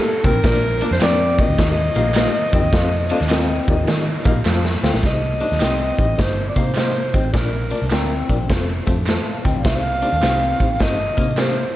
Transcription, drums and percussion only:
0.24 kick loud
0.24 ride medium
0.24 tambourine medium
0.44 kick loud
0.44 snare loud
0.44 ride medium
0.44 tambourine soft
0.81 ride medium
0.81 tambourine medium
0.93 snare soft
1.01 snare loud
1.01 clap loud
1.01 ride medium
1.01 tambourine loud
1.39 kick medium
1.39 ride medium
1.58 kick medium
1.58 snare loud
1.58 ride medium
1.58 tambourine medium
1.95 ride medium
1.95 tambourine medium
2.14 snare loud
2.14 clap loud
2.14 ride medium
2.14 tambourine loud
2.52 kick loud
2.52 ride medium
2.52 tambourine medium
2.72 kick loud
2.72 snare loud
2.72 ride medium
3.09 ride medium
3.09 tambourine medium
3.21 snare soft
3.29 snare loud
3.29 clap loud
3.29 ride medium
3.29 tambourine loud
3.68 kick loud
3.68 ride medium
3.87 snare loud
3.87 ride medium
3.87 tambourine medium
4.24 kick loud
4.24 ride medium
4.24 tambourine medium
4.45 snare medium
4.45 clap loud
4.45 tambourine loud
4.65 snare medium
4.83 snare loud
4.83 tambourine medium
4.94 snare medium
5.03 kick loud
5.03 snare loud
5.03 closed hi-hat medium
5.40 closed hi-hat medium
5.40 tambourine medium
5.52 snare soft
5.60 snare loud
5.60 clap medium
5.60 closed hi-hat medium
5.60 tambourine loud
5.99 kick medium
5.99 closed hi-hat medium
6.18 kick medium
6.18 snare loud
6.18 closed hi-hat medium
6.18 tambourine medium
6.56 kick medium
6.56 closed hi-hat medium
6.56 tambourine medium
6.75 snare loud
6.75 clap medium
6.75 closed hi-hat medium
6.75 tambourine medium
7.13 kick medium
7.13 closed hi-hat medium
7.13 tambourine soft
7.34 kick loud
7.34 snare loud
7.34 closed hi-hat medium
7.34 tambourine soft
7.70 closed hi-hat medium
7.70 tambourine medium
7.90 snare loud
7.90 clap medium
7.90 closed hi-hat medium
7.90 tambourine medium
8.29 kick medium
8.29 closed hi-hat medium
8.29 tambourine soft
8.49 kick medium
8.49 snare loud
8.49 closed hi-hat medium
8.49 tambourine soft
8.87 kick medium
8.87 closed hi-hat medium
8.87 tambourine medium
9.06 snare loud
9.06 clap loud
9.06 closed hi-hat medium
9.06 tambourine medium
9.44 kick medium
9.44 closed hi-hat medium
9.44 tambourine soft
9.65 kick loud
9.65 snare loud
9.65 closed hi-hat medium
9.65 tambourine soft
10.02 closed hi-hat medium
10.02 tambourine medium
10.22 snare loud
10.22 clap loud
10.22 closed hi-hat medium
10.22 tambourine medium
10.60 kick medium
10.60 closed hi-hat medium
10.80 kick medium
10.80 snare loud
10.80 closed hi-hat loud
10.80 tambourine medium
11.17 kick medium
11.17 closed hi-hat medium
11.17 tambourine medium
11.37 snare loud
11.37 clap medium
11.37 closed hi-hat medium
11.37 tambourine medium

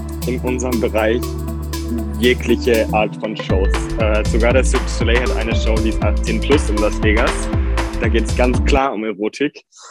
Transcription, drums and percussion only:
0.12 cabasa soft
0.22 open hi-hat medium
0.22 cabasa medium
0.38 cabasa soft
0.47 cabasa soft
0.72 open hi-hat medium
0.72 cabasa medium
0.88 cabasa soft
0.98 cabasa medium
1.22 open hi-hat medium
1.22 cabasa medium
1.39 cabasa soft
1.48 cabasa soft
1.63 cabasa soft
1.73 open hi-hat medium
1.73 cabasa medium
1.88 cabasa soft
1.98 cabasa soft
2.14 cabasa soft
2.23 open hi-hat medium
2.23 cabasa medium
2.38 cabasa soft
2.49 cabasa soft
2.65 cabasa soft
2.74 open hi-hat medium
2.74 cabasa medium
2.89 cabasa soft
3.24 cross-stick medium
3.39 cross-stick medium
3.50 kick loud
3.75 clap medium
3.75 open hi-hat loud
3.90 closed hi-hat medium
4.00 kick loud
4.15 closed hi-hat soft
4.25 kick medium
4.25 open hi-hat medium
4.40 closed hi-hat medium
4.50 kick loud
4.50 mid tom medium
4.65 closed hi-hat soft
4.76 clap loud
4.76 mid tom medium
4.76 open hi-hat loud
4.91 closed hi-hat medium
5.01 kick loud
5.16 clap medium
5.16 closed hi-hat soft
5.26 open hi-hat medium
5.41 closed hi-hat medium
5.51 kick loud
5.51 mid tom medium
5.67 closed hi-hat soft
5.77 kick medium
5.77 mid tom medium
5.77 open hi-hat loud
5.92 closed hi-hat medium
6.02 kick loud
6.17 closed hi-hat soft
6.27 open hi-hat medium
6.42 closed hi-hat medium
6.52 kick loud
6.52 clap loud
6.67 closed hi-hat soft
6.77 open hi-hat loud
6.93 closed hi-hat medium
7.03 kick loud
7.18 clap medium
7.18 closed hi-hat soft
7.28 clap loud
7.28 open hi-hat medium
7.43 closed hi-hat medium
7.53 kick loud
7.78 clap medium
7.78 open hi-hat medium
7.93 closed hi-hat medium
8.04 kick loud
8.19 closed hi-hat soft
8.29 kick medium
8.29 open hi-hat medium
8.44 closed hi-hat medium
8.54 kick loud
8.54 mid tom medium
8.69 closed hi-hat soft

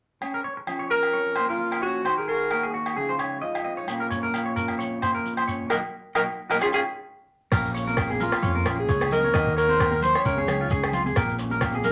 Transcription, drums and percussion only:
0.22 low agogo soft
0.67 low agogo medium
1.03 low agogo medium
1.36 low agogo medium
1.72 low agogo medium
2.06 low agogo medium
2.51 low agogo medium
2.86 low agogo medium
3.19 low agogo medium
3.55 low agogo medium
3.88 low agogo medium
3.88 shekere medium
4.11 shekere medium
4.34 low agogo medium
4.34 shekere medium
4.57 shekere medium
4.68 low agogo soft
4.80 shekere medium
5.02 low agogo medium
5.02 shekere medium
5.26 shekere medium
5.37 low agogo medium
5.48 shekere medium
5.70 low agogo medium
5.70 shekere medium
6.15 low agogo medium
6.15 shekere medium
6.51 low agogo medium
6.51 shekere medium
6.61 low agogo medium
6.61 shekere medium
6.73 low agogo medium
6.73 shekere medium
7.52 kick medium
7.52 cross-stick medium
7.52 crash medium
7.52 low agogo medium
7.52 shekere medium
7.65 shekere soft
7.75 closed hi-hat soft
7.75 shekere medium
7.87 high conga medium
7.87 shekere soft
7.97 kick medium
7.97 cross-stick medium
7.97 low agogo medium
7.97 shekere medium
8.10 high conga medium
8.10 shekere soft
8.20 closed hi-hat soft
8.20 low conga medium
8.20 shekere medium
8.32 cross-stick medium
8.32 low agogo medium
8.32 shekere soft
8.43 kick medium
8.43 shekere medium
8.55 high conga medium
8.65 cross-stick medium
8.65 closed hi-hat soft
8.65 low conga medium
8.65 low agogo medium
8.65 shekere medium
8.89 kick medium
8.89 shekere medium
9.00 cross-stick medium
9.00 high conga medium
9.00 low agogo medium
9.11 closed hi-hat soft
9.11 low conga medium
9.11 shekere medium
9.23 high conga medium
9.23 shekere soft
9.34 kick medium
9.34 cross-stick medium
9.34 low agogo medium
9.34 shekere medium
9.47 kick medium
9.47 shekere soft
9.58 closed hi-hat soft
9.58 shekere medium
9.68 high conga medium
9.68 shekere soft
9.80 kick medium
9.80 cross-stick medium
9.80 low agogo medium
9.80 shekere medium
9.91 high conga medium
9.91 shekere soft
10.01 closed hi-hat soft
10.01 low conga medium
10.01 shekere medium
10.15 cross-stick medium
10.15 low agogo medium
10.15 shekere soft
10.25 kick medium
10.25 shekere medium
10.36 high conga medium
10.47 cross-stick medium
10.47 closed hi-hat soft
10.47 low conga medium
10.47 low agogo medium
10.47 shekere medium
10.70 kick medium
10.70 shekere medium
10.84 cross-stick medium
10.84 low agogo medium
10.92 closed hi-hat soft
10.92 low conga medium
10.92 shekere medium
11.05 high conga medium
11.05 shekere soft
11.16 kick medium
11.16 cross-stick medium
11.16 low agogo medium
11.16 shekere medium
11.29 shekere soft
11.39 closed hi-hat soft
11.39 shekere medium
11.50 high conga medium
11.50 shekere soft
11.61 kick medium
11.61 cross-stick medium
11.61 low agogo medium
11.61 shekere medium
11.73 high conga medium
11.73 shekere soft
11.83 closed hi-hat soft
11.83 low conga medium
11.83 shekere medium

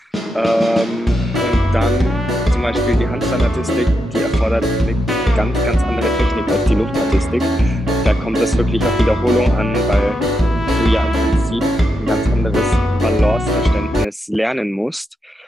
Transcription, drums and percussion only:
0.14 snare medium
0.45 snare medium
0.60 snare medium
0.76 snare medium
1.07 kick loud
1.07 crash medium
1.35 closed hi-hat medium
1.53 kick loud
1.53 cross-stick loud
1.81 closed hi-hat medium
2.00 kick loud
2.29 closed hi-hat medium
2.47 kick loud
2.47 cross-stick loud
2.76 closed hi-hat medium
2.93 kick medium
3.21 closed hi-hat medium
3.40 kick loud
3.40 cross-stick loud
3.68 closed hi-hat medium
3.87 kick loud
4.15 closed hi-hat medium
4.34 kick loud
4.34 cross-stick loud
4.62 closed hi-hat medium
4.80 kick loud
5.08 closed hi-hat medium
5.27 kick loud
5.27 cross-stick loud
5.55 closed hi-hat medium
5.74 kick loud
6.01 closed hi-hat medium
6.19 kick loud
6.19 cross-stick loud
6.48 closed hi-hat medium
6.66 kick loud
6.94 closed hi-hat medium
7.12 kick loud
7.12 cross-stick loud
7.40 closed hi-hat medium
7.59 kick loud
7.88 closed hi-hat medium
8.06 kick loud
8.06 cross-stick loud
8.35 closed hi-hat medium
8.53 kick medium
8.81 closed hi-hat medium
8.99 kick loud
8.99 cross-stick loud
9.27 closed hi-hat medium
9.46 kick loud
9.75 closed hi-hat medium
9.93 kick loud
9.93 cross-stick loud
10.22 closed hi-hat medium
10.39 kick loud
10.68 closed hi-hat medium
10.86 kick loud
10.86 cross-stick loud
11.13 closed hi-hat medium
11.33 kick loud
11.61 closed hi-hat medium
11.79 kick loud
11.79 cross-stick loud
12.08 closed hi-hat medium
12.26 kick medium
12.54 closed hi-hat medium
12.72 kick loud
12.72 cross-stick loud
13.00 closed hi-hat medium
13.19 kick loud
13.47 closed hi-hat medium
13.65 kick loud
13.65 cross-stick loud
13.95 closed hi-hat medium

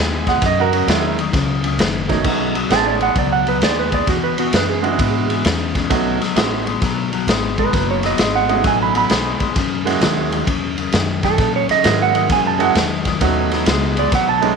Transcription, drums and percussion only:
0.27 kick medium
0.27 snare soft
0.27 ride medium
0.42 kick loud
0.42 snare soft
0.42 ride medium
0.73 ride medium
0.88 snare loud
0.88 ride medium
1.19 ride medium
1.33 kick loud
1.33 snare soft
1.33 ride medium
1.64 ride medium
1.79 snare loud
1.79 ride medium
2.09 kick medium
2.09 snare soft
2.09 ride medium
2.24 kick loud
2.24 crash medium
2.55 ride medium
2.70 snare loud
2.70 ride medium
3.01 ride medium
3.15 kick loud
3.15 ride medium
3.47 ride medium
3.62 snare loud
3.62 ride medium
3.92 kick medium
3.92 ride medium
4.07 kick loud
4.07 snare soft
4.07 ride medium
4.38 ride medium
4.53 snare loud
4.53 ride medium
4.84 ride medium
4.99 kick loud
4.99 ride medium
5.30 ride medium
5.45 snare loud
5.45 ride medium
5.75 kick medium
5.75 snare soft
5.75 ride medium
5.90 kick loud
5.90 snare soft
5.90 ride medium
6.21 snare soft
6.21 ride medium
6.36 snare loud
6.36 ride medium
6.67 ride medium
6.82 kick loud
6.82 snare soft
6.82 ride medium
7.13 ride medium
7.28 snare loud
7.28 ride medium
7.58 kick medium
7.58 ride medium
7.73 kick loud
7.73 snare soft
7.73 ride medium
8.03 snare soft
8.03 ride medium
8.18 snare loud
8.18 ride medium
8.49 ride medium
8.64 kick loud
8.64 snare soft
8.64 ride medium
8.95 ride medium
9.10 snare loud
9.10 ride medium
9.40 kick medium
9.40 ride medium
9.56 kick loud
9.56 snare soft
9.56 ride medium
9.87 snare soft
9.87 ride medium
10.01 snare loud
10.01 ride medium
10.32 ride medium
10.47 kick loud
10.47 ride medium
10.78 ride medium
10.92 snare loud
10.92 ride medium
11.23 kick medium
11.23 snare soft
11.23 ride medium
11.38 kick loud
11.38 snare soft
11.38 ride medium
11.69 snare soft
11.69 ride medium
11.84 snare loud
11.84 ride medium
12.15 ride medium
12.30 kick loud
12.30 snare soft
12.30 ride medium
12.60 ride medium
12.75 snare loud
12.75 ride medium
13.05 kick medium
13.05 snare soft
13.05 ride medium
13.21 kick loud
13.21 snare soft
13.21 ride medium
13.51 snare soft
13.51 ride medium
13.66 snare loud
13.66 ride medium
13.97 ride medium
14.12 kick loud
14.12 snare soft
14.12 ride medium
14.42 ride medium

